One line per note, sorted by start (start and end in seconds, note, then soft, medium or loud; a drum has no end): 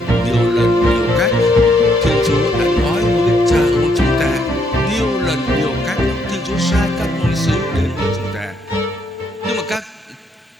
0.08 0.17 A#1 medium
0.08 0.16 A#2 medium
0.08 1.04 F4 medium
0.08 0.32 A#4 medium
0.08 3.95 C5 medium
0.08 3.96 D5 medium
0.08 taiko medium
0.33 0.41 A#1 soft
0.33 0.41 A#2 soft
0.33 0.44 A4 soft
0.58 0.66 A#1 soft
0.58 0.66 A#2 soft
0.58 0.67 A#4 soft
0.82 0.91 A#1 medium
0.82 0.90 A#2 medium
0.82 1.06 A#4 medium
0.82 taiko medium
1.07 1.15 A#1 soft
1.07 1.16 A#2 soft
1.07 1.17 A4 soft
1.07 1.33 C5 medium
1.31 1.40 A#1 medium
1.31 1.39 A#2 soft
1.31 2.04 A#4 medium
1.31 1.40 A#4 medium
1.56 1.64 A#1 medium
1.56 1.64 A#2 medium
1.56 1.79 A#4 medium
1.56 taiko medium
1.80 1.89 A#1 soft
1.80 1.88 A#2 soft
1.80 1.91 A4 medium
2.04 2.12 A#1 medium
2.04 2.12 A#2 medium
2.04 2.52 G4 medium
2.04 2.28 A#4 medium
2.04 taiko medium
2.29 2.37 A#1 soft
2.29 2.37 A#2 soft
2.29 2.37 A4 soft
2.53 2.61 A#1 soft
2.53 2.61 A#2 soft
2.53 4.00 F4 medium
2.53 2.62 A#4 soft
2.77 2.85 A#1 medium
2.77 2.85 A#2 medium
2.77 3.00 A#4 medium
2.77 taiko medium
3.02 3.10 A#1 soft
3.02 3.10 A#2 soft
3.02 3.10 A4 soft
3.26 3.34 A#1 soft
3.26 3.34 A#2 soft
3.26 3.34 A#4 soft
3.50 3.58 A#1 medium
3.50 3.58 A#2 medium
3.50 3.74 A#4 medium
3.50 taiko medium
3.75 3.83 A#1 soft
3.75 3.83 A#2 soft
3.75 3.83 A4 soft
3.98 4.07 C2 medium
3.98 4.07 C3 medium
3.98 4.47 E4 medium
3.98 4.22 G4 medium
3.98 7.73 C5 soft
3.98 7.73 D5 soft
3.98 taiko medium
4.24 4.32 C2 soft
4.24 4.32 C3 soft
4.24 4.32 F4 soft
4.47 4.56 C2 soft
4.47 4.57 C3 soft
4.47 4.97 D4 medium
4.47 4.57 G4 soft
4.73 4.81 C2 soft
4.73 4.81 C3 medium
4.73 4.97 G4 soft
4.73 taiko medium
4.96 5.06 C2 soft
4.96 5.06 C3 soft
4.96 5.46 C4 medium
4.96 5.07 F4 soft
5.22 5.31 C2 soft
5.22 5.30 C3 soft
5.22 5.30 G4 soft
5.45 5.56 C2 soft
5.45 5.56 C3 soft
5.45 5.97 A#3 soft
5.45 5.71 G4 soft
5.45 taiko medium
5.73 5.81 C2 soft
5.73 5.81 C3 soft
5.73 5.81 F4 soft
5.96 6.06 C2 soft
5.96 6.07 C3 soft
5.96 7.72 C4 soft
5.96 6.21 G4 soft
5.96 taiko medium
6.24 6.32 C2 soft
6.24 6.32 C3 soft
6.24 6.32 F4 soft
6.48 6.58 C2 soft
6.48 6.94 F3 soft
6.48 6.57 G4 soft
6.73 6.82 C2 soft
6.73 6.96 G4 soft
6.73 taiko medium
6.99 7.08 C2 soft
6.99 7.48 E3 soft
6.99 7.07 F4 soft
7.23 7.33 C2 soft
7.23 7.32 G4 soft
7.23 taiko low-mid medium
7.48 7.57 C2 soft
7.48 7.73 D3 soft
7.48 7.71 G4 soft
7.48 taiko low-mid medium
7.72 7.83 C2 soft
7.72 7.98 C3 soft
7.72 7.80 F4 soft
7.72 taiko low medium
7.96 8.22 G1 soft
7.96 8.06 G2 soft
7.96 9.76 A#3 soft
7.96 8.20 A4 soft
7.96 9.76 A4 soft
7.96 8.21 A#4 soft
7.96 8.21 D5 soft
7.96 taiko soft
8.22 8.31 G2 soft
8.22 8.30 A4 soft
8.22 8.31 A#4 soft
8.22 8.32 D5 soft
8.71 8.79 G2 soft
8.71 8.94 A4 soft
8.71 8.94 A#4 soft
8.71 8.95 D5 soft
8.71 taiko soft
9.19 9.29 G2 soft
9.19 9.27 A4 soft
9.19 9.28 A4 soft
9.19 9.30 A#4 soft
9.43 9.52 G2 soft
9.43 9.66 A4 soft
9.43 9.67 A#4 soft
9.43 9.67 D5 soft
9.68 9.76 G2 soft
9.68 9.76 A4 soft
9.68 9.76 A#4 soft
9.68 9.76 D5 soft